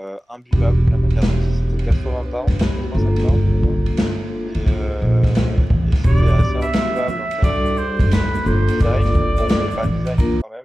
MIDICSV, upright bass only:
0, 0, Header, 1, 3, 480
1, 0, Start_track
1, 0, Key_signature, 1, "minor"
1, 0, Tempo, 689655
1, 369, Time_signature, 4, 2, 24, 8
1, 7253, End_track
2, 0, Start_track
2, 0, Title_t, "Upright bass"
2, 0, Program_c, 0, 32
2, 369, Note_on_c, 0, 28, 95
2, 1301, Note_off_c, 0, 28, 0
2, 1724, Note_on_c, 0, 30, 70
2, 1797, Note_off_c, 0, 30, 0
2, 2050, Note_on_c, 0, 31, 91
2, 2259, Note_off_c, 0, 31, 0
2, 2289, Note_on_c, 0, 31, 100
2, 2708, Note_off_c, 0, 31, 0
2, 3167, Note_on_c, 0, 38, 77
2, 3239, Note_off_c, 0, 38, 0
2, 3492, Note_on_c, 0, 34, 83
2, 3700, Note_off_c, 0, 34, 0
2, 3970, Note_on_c, 0, 33, 75
2, 4107, Note_off_c, 0, 33, 0
2, 4209, Note_on_c, 0, 28, 102
2, 4419, Note_off_c, 0, 28, 0
2, 5564, Note_on_c, 0, 30, 81
2, 5637, Note_off_c, 0, 30, 0
2, 5889, Note_on_c, 0, 31, 89
2, 6026, Note_off_c, 0, 31, 0
2, 6130, Note_on_c, 0, 31, 110
2, 6549, Note_off_c, 0, 31, 0
2, 6851, Note_on_c, 0, 33, 76
2, 7253, Note_off_c, 0, 33, 0
2, 7253, End_track
3, 0, Start_track
3, 0, Title_t, "Muted upright bass strokes"
3, 6768, Note_on_c, 9, 29, 44
3, 6838, Note_off_c, 9, 29, 0
3, 7253, End_track
0, 0, End_of_file